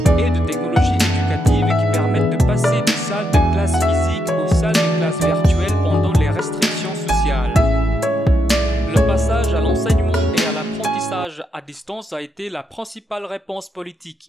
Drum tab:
HH |x-x-x-x-x-x-x-x-|x-x-x-x-x-x-x-x-|x-x-x-x-x-x-x-x-|
SD |----o------ro---|----o------ro---|----o------ro---|
BD |o--o--o---o---o-|---o---o--o-----|o--o--o---o-----|